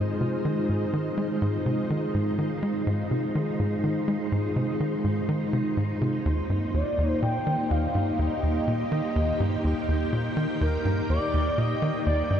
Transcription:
Already playing: analog synth bass G#2, string machine G#3 D#4 F4 C5 D#5, synth texture C5
0.21 analog synth bass C3
0.45 analog synth bass D#3
0.69 analog synth bass G#2
0.93 analog synth bass D#3
1.18 analog synth bass G#3
1.42 analog synth bass G#2
1.66 analog synth bass C3
1.90 analog synth bass D#3
2.14 analog synth bass G#2
2.39 analog synth bass D#3
2.63 analog synth bass G#3
2.87 analog synth bass G#2
3.11 analog synth bass C3
3.35 analog synth bass D#3
3.60 analog synth bass G#2
3.84 analog synth bass D#3
4.08 analog synth bass G#3
4.32 analog synth bass G#2
4.56 analog synth bass C3
4.80 analog synth bass D#3
5.04 analog synth bass G#2
5.29 analog synth bass D#3
5.53 analog synth bass C3
5.77 analog synth bass G#2
6.01 analog synth bass C3
6.26 analog synth bass D#2, string machine A#3
6.50 analog synth bass G2
6.74 analog synth bass D#2, analog synth lead D5
6.98 analog synth bass D#2
7.15 string machine G4
7.22 analog synth bass A#2, analog synth lead G5
7.47 analog synth bass D#3
7.71 analog synth bass D#2, analog synth lead F5
7.95 analog synth bass G2
8.19 analog synth bass D#2, analog synth lead D#5
8.27 string machine G5
8.43 analog synth bass D#2
8.68 analog synth bass A#2
8.92 analog synth bass D#3
9.16 analog synth bass D#2
9.40 analog synth bass G2
9.64 analog synth bass D#2
9.89 analog synth bass D#2
10.13 analog synth bass A#2
10.37 analog synth bass D#3
10.61 analog synth bass D#2, analog synth lead A#4
10.85 analog synth bass G2
11.10 analog synth bass D#2, analog synth lead D5
11.34 analog synth bass D#2
11.58 analog synth bass A#2, analog synth lead D#5
11.82 analog synth bass D#3
12.06 analog synth bass D#2, analog synth lead D5
12.31 analog synth bass G2

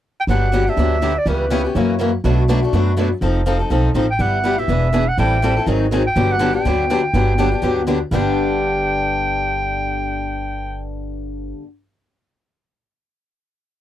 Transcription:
0.20 clarinet G5
0.27 upright bass G1, steel-string acoustic guitar D3 F#3 B3 D4 G4, clarinet F#5
0.53 steel-string acoustic guitar D3 F#3 B3 D4 G4
0.67 steel-string acoustic guitar B3 D4 G4, clarinet E5
0.77 upright bass D2, steel-string acoustic guitar D3 F#3 B3 D4 G4
1.02 steel-string acoustic guitar D3 F#3 B3 D4 G4
1.18 clarinet D5
1.26 upright bass C#2, steel-string acoustic guitar C#3 E3 G3 B3 C#4 E4 G4 B4, clarinet B4
1.50 steel-string acoustic guitar C#3 E3 G3 B3 C#4 E4 G4 B4
1.64 steel-string acoustic guitar B3 C#4 G4
1.75 upright bass F#2, steel-string acoustic guitar C#3 E3 F#3 A#3 C#4 E4 F#4 A#4
1.99 steel-string acoustic guitar C#3 E3 F#3 A#3 C#4 E4 F#4 A#4
2.24 upright bass B1, steel-string acoustic guitar B2 F#3 A3 D4 F#4 B4
2.49 steel-string acoustic guitar B2 F#3 A3 D4 F#4 B4
2.63 steel-string acoustic guitar A3 D4 F#4
2.73 upright bass F#2, steel-string acoustic guitar B2 F#3 A3 D4 F#4 B4
2.97 steel-string acoustic guitar B2 F#3 A3 D4 F#4 B4
3.21 upright bass F1, steel-string acoustic guitar F3 C4 D#4 A4
3.46 steel-string acoustic guitar F3 C4 D#4 A4
3.59 steel-string acoustic guitar C4 D#4 A4
3.70 upright bass B1, steel-string acoustic guitar F3 C4 D#4 A4
3.95 upright bass A1, steel-string acoustic guitar F3 C4 D#4 A4
4.11 clarinet G5
4.19 upright bass G1, steel-string acoustic guitar G3 B3 E4 G4, clarinet F#5
4.45 steel-string acoustic guitar G3 B3 E4 G4
4.58 steel-string acoustic guitar B3 E4 G4, clarinet E5
4.68 upright bass E1, steel-string acoustic guitar E3 B3 D4 G#4 B4
4.93 steel-string acoustic guitar E3 B3 D4 G#4 B4
5.09 clarinet F#5
5.18 upright bass A1, steel-string acoustic guitar E3 G3 C4 E4 A4, clarinet G5
5.42 steel-string acoustic guitar E3 G3 C4 E4 A4
5.57 steel-string acoustic guitar C4 E4 A4
5.66 upright bass G#1, steel-string acoustic guitar D#3 F#3 C4 D#4 G#4
5.92 steel-string acoustic guitar D#3 F#3 C4 D#4 G#4
6.07 clarinet G5
6.16 upright bass G1, steel-string acoustic guitar D3 F#3 B3 D4 G4
6.32 clarinet F#5
6.39 steel-string acoustic guitar D3 F#3 B3 D4 G4
6.53 steel-string acoustic guitar B3 D4 G4, clarinet G5
6.65 upright bass D2, steel-string acoustic guitar D3 F#3 B3 D4 G4
6.90 steel-string acoustic guitar D3 F#3 B3 D4 G4
7.14 upright bass G1, steel-string acoustic guitar D3 F#3 B3 D4 G4
7.38 steel-string acoustic guitar D3 F#3 B3 D4 G4
7.52 steel-string acoustic guitar B3 D4 G4
7.62 upright bass D2, steel-string acoustic guitar D3 F#3 B3 D4 G4
7.87 steel-string acoustic guitar D3 F#3 B3 D4 G4
8.11 upright bass G1, steel-string acoustic guitar G2 D3 B3 D4 G4, clarinet G5

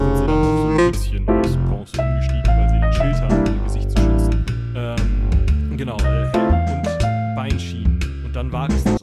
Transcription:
Already playing: upright bass F1, baritone saxophone C#3, grand piano A3 C4 D#4 F4 G4
0.28 baritone saxophone D#3
0.42 upright bass A1, kick, open hi-hat
0.78 baritone saxophone F3
0.92 upright bass G1, cross-stick, closed hi-hat
1.28 grand piano A3 C4 E4 F4 G4
1.43 upright bass F1, kick, ride
1.78 muted upright bass stroke
1.94 upright bass C2, kick, hi-hat pedal, ride
1.99 grand piano E5
2.29 ride
2.44 upright bass A1, kick, ride
2.48 grand piano F5
2.82 grand piano D#5
2.95 upright bass F1, kick, hi-hat pedal, ride
3.00 grand piano E5
3.12 snare
3.29 grand piano G3 A#3 D4 E4, snare
3.45 upright bass G1, kick, ride
3.95 upright bass A1, grand piano G3 A#3 D4 E4, kick, hi-hat pedal, ride
4.32 ride
4.47 upright bass A#1, kick, ride
4.97 upright bass G1, kick, snare, hi-hat pedal, ride
5.32 kick, ride
5.48 upright bass D2, kick, ride
5.99 upright bass C2, kick, hi-hat pedal, ride
6.04 grand piano D#5
6.33 grand piano A3 C4 E4 F4, muted upright bass stroke, ride
6.49 upright bass E2, grand piano F5, kick
6.66 snare
6.83 grand piano D5, snare, ride
7.00 upright bass A2, grand piano F5, kick, hi-hat pedal, ride
7.50 upright bass F2, kick, ride
7.85 kick
8.01 upright bass C#2, kick, hi-hat pedal, ride
8.52 upright bass D#2
8.69 upright bass C2, snare
8.85 upright bass A1, grand piano A3 C4 D#4 F#4, snare

